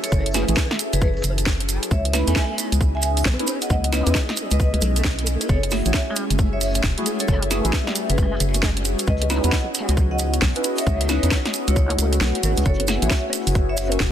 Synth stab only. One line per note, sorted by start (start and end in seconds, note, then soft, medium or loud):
0.34 0.46 A3 medium
0.34 0.46 E4 medium
0.34 0.46 F#4 medium
0.34 0.46 G#4 medium
0.49 0.57 A3 medium
0.49 0.57 E4 medium
0.49 0.57 F#4 medium
0.49 0.57 G#4 loud
2.13 2.25 C#4 medium
2.13 2.25 D#4 medium
2.13 2.25 E4 medium
2.13 2.25 B4 medium
2.28 2.36 C#4 medium
2.28 2.36 D#4 medium
2.28 2.36 E4 medium
2.28 2.36 B4 medium
3.40 3.48 C#4 medium
3.40 3.48 D#4 medium
3.40 3.48 E4 medium
3.40 3.48 B4 medium
3.93 4.05 C#4 medium
3.93 4.05 D#4 medium
3.93 4.05 E4 medium
3.93 4.05 B4 medium
4.07 4.15 C#4 medium
4.07 4.15 D#4 medium
4.07 4.15 E4 medium
4.07 4.15 B4 loud
5.72 5.84 A3 medium
5.72 5.84 E4 medium
5.72 5.84 F#4 medium
5.72 5.84 G#4 medium
5.86 5.95 A3 medium
5.86 5.95 E4 medium
5.86 5.95 F#4 medium
5.86 5.95 G#4 medium
6.98 7.06 A3 medium
6.98 7.07 E4 medium
6.98 7.07 F#4 medium
6.98 7.06 G#4 medium
7.51 7.63 A3 medium
7.51 7.63 E4 medium
7.51 7.63 F#4 medium
7.51 7.63 G#4 medium
7.65 7.74 A3 medium
7.65 7.74 E4 medium
7.65 7.74 F#4 medium
7.65 7.74 G#4 loud
9.30 9.42 C#4 medium
9.30 9.42 D#4 medium
9.30 9.42 E4 medium
9.30 9.42 B4 medium
9.44 9.53 C#4 medium
9.44 9.53 D#4 medium
9.44 9.53 E4 medium
9.44 9.53 B4 medium
10.56 10.65 C#4 medium
10.56 10.65 D#4 medium
10.56 10.65 E4 medium
10.56 10.65 B4 medium
11.09 11.21 C#4 medium
11.09 11.21 D#4 medium
11.09 11.21 E4 medium
11.09 11.21 B4 medium
11.23 11.32 C#4 medium
11.23 11.32 D#4 medium
11.23 11.32 E4 medium
11.23 11.32 B4 loud
12.88 13.00 A3 medium
12.88 13.00 E4 medium
12.88 13.00 F#4 medium
12.88 13.00 G#4 medium
13.02 13.11 A3 medium
13.02 13.11 E4 medium
13.02 13.11 F#4 medium
13.02 13.11 G#4 medium